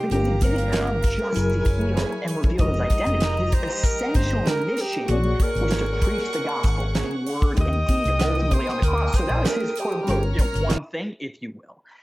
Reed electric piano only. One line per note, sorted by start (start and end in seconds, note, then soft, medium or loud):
0.00 0.10 C3 soft
0.00 0.11 C4 soft
0.00 0.11 D#4 soft
0.00 0.12 C5 medium
0.08 1.31 G3 medium
0.08 1.33 C#4 medium
0.12 1.34 F4 medium
0.12 1.35 A#4 medium
1.33 2.56 F#3 medium
1.33 2.57 E4 medium
1.37 2.58 G#4 medium
1.37 2.59 A#4 medium
2.56 5.03 F3 medium
2.56 5.04 D#4 medium
2.56 5.05 G4 medium
2.61 5.05 G#3 medium
2.61 5.06 A#4 medium
5.05 7.52 A#3 medium
5.05 7.53 F#4 medium
5.05 7.54 G#4 medium
5.11 7.55 C#5 medium
5.11 7.56 D5 medium
7.55 10.03 A#3 medium
7.55 10.02 D#4 medium
7.59 10.04 G4 medium
7.59 10.05 D#5 medium
10.04 10.78 G3 medium
10.04 10.78 C#4 medium
10.04 10.78 F4 medium
10.11 10.78 A#4 medium